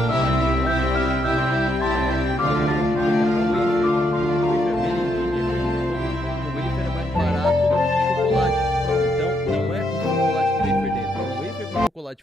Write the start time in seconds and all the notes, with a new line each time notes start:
Already playing: A#2 G3 A#3 D4
0.09 C2 C3 G3 E4 G4 E5 E6
0.24 C4 E4 G5
0.29 G3
0.38 E4 G4 E5
0.47 G4
0.52 C4 E4 G5
0.66 C2 C3 C4 E4 G4 E5 G6
0.80 C4 E4 G5
0.86 D4
0.95 E4 G4 E5 F6
1.05 C4
1.10 C4 E4 G5
1.23 C2 C3 E4 G4 E5 G5 E6
1.38 C4 E4 G5
1.43 G3
1.52 E4 G4 E5
1.62 G4
1.66 C4 E4 G5
1.81 C2 C3 C4 E4 G4 E5 A5 C6
1.95 C4 E4 G5
2.01 D4
2.09 E4 G4 E5 G5
2.20 C4
2.24 C4 E4 G5
2.38 D2 D3 F3 A3 F4 F5 D6
2.53 A3 D4 D5
2.58 F3
2.67 F3 F4 F5 A5
2.77 D4
2.82 A3 D4 D5
2.96 D2 D3 F3 A3 F4 F5 G5
3.10 A3 D4 D5
3.15 A#3
3.24 F3 F4 F5
3.35 A3
3.40 A3 D4 D5
3.54 D2 D3 F3 F4 F5 E6
3.68 A3 D4 D5
3.74 F3
3.83 F3 F4 F5 D6
3.93 D4
3.97 A3 D4 D5
4.12 D2 D3 F3 A3 F4 F5 C6
4.28 A3 D4 D5
4.33 A#3
4.42 F3 F4 F5 A#5
4.53 A3 D4
4.57 A3 D5
4.72 C2 C3 A3 F4 C5 A5
4.87 C4 A4 F5
4.94 F3
5.03 A3 F4 A5
5.14 F4
5.19 C4 A4 F5
5.33 C2 C3 A3 C4 F4 A5
5.49 C4 A4 F5
5.54 D4
5.64 A3 F4 A5
5.74 C4
5.79 C4 A4 F5
5.94 C2 C3 G3 E4 G4 G5
6.09 C4 E4 E5
6.15 G3
6.25 E4 G4 G5
6.35 E4
6.40 C4 E4 E5
6.55 C2 C3 C4 E4 G4 G5
6.69 C4 E4 E5
6.75 D4
6.85 E4 G4 G5
6.95 C4
7.00 C4 E4 E5
7.15 F1 F2 A4 C5 A5
7.44 C3 D5 A#5
7.72 F3 C4 C5 A5
8.02 F4
8.17 A4 F5
8.31 C2 F2 A#4 D5 G5
8.60 C3
8.88 F3 C4 A4 C5 F5
9.18 F4
9.46 G1 G2 G4 C5 E5
9.76 G3 C5
10.04 E3 A#3 C4 A#4 C5 G5
10.33 E4
10.62 G1 G2 A#4
10.90 G3 D5
11.18 E3 A#3 C4 C5
11.47 E4
11.74 A1 A2 F3 A3 C4 C5 F5 C6